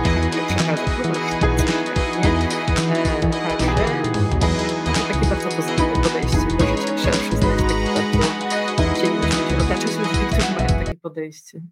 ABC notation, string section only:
X:1
M:4/4
L:1/16
Q:"Swing 16ths" 1/4=110
K:Elyd
V:1 name="String section"
[EGBd] z [EGBd] z2 [EGBd] z2 [EGBd] z2 [EGBd] z2 [EGBd] z | [EGBd] z [EGBd] z2 [EGBd] z2 [EGBd] z2 [EGBd] z4 | [EGBd] z2 [EGBd] z4 z [EGBd] z6 | [DGBc] z2 [DGBc] z4 z [FGBd] z4 [FGBd] z |
[EGBd] z2 [EGBd] z4 z [EGBd] z6 |]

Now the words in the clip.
tkaninie przekazać, w ogóle w sztuce, w tkaninie. E, także y, no to takie bardzo pozytywne podejście do życia, trzeba przyznać, takie bardzo chcielibyśmy się otaczać ludźmi, którzy mają takie podejście.